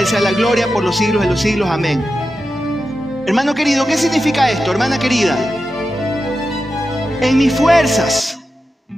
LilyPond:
<<
  \new Staff \with { instrumentName = "Violin section" } { \time 3/4 \key a \minor \tempo 4 = 155 d'''4 c'''8 b''8 a''4 | e''8. f''16 g''8 a''8 gis''8 e''8 | d''4 c''4. r8 | e''8. f''16 g''8 a''8 f''8 e''8 |
d''8 d''8 f''8 e''8 f''8 d''8 | e''8. gis''16 a''8 b''8 gis''8 e''8 | c''8 c''8 e''8 d''8 e''4 | }
  \new Staff \with { instrumentName = "Viola section" } { \time 3/4 \key a \minor d''4 c''8 b'8 a'4 | e'8. f'16 g'8 a'8 gis'8 e'8 | d'4 c'4. r8 | c''4 b'4 a'4 |
f'2 a'4 | b'2 b'4 | a'2. | }
  \new Staff \with { instrumentName = "Violin section" } { \time 3/4 \key a \minor d''4 c''8 b'8 a'4 | e'8. f'16 g'8 a'8 gis'8 e'8 | d'4 c'4. r8 | <e' c''>2. |
<f' a'>4 <f' a'>4 <f' a'>4 | <d' b'>2 <d' b'>4 | <c' a'>4 <c' a'>4 <c' a'>4 | }
  \new Staff \with { instrumentName = "Cello section" } { \clef bass \time 3/4 \key a \minor a,2. | c4 d4 e,4 | a,2~ a,8 r8 | a,2.~ |
a,2. | gis,2. | a,2. | }
  \new Staff \with { instrumentName = "Double bass section" } { \clef bass \time 3/4 \key a \minor a,,2. | c,4 d,4 e,,4 | a,,2~ a,,8 r8 | a,,2.~ |
a,,2. | gis,,2. | a,,2. | }
>>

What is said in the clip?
Él sea la gloria por los siglos de los siglos. Amén. Hermano querido, ¿qué significa esto, hermana querida? En mis fuerzas,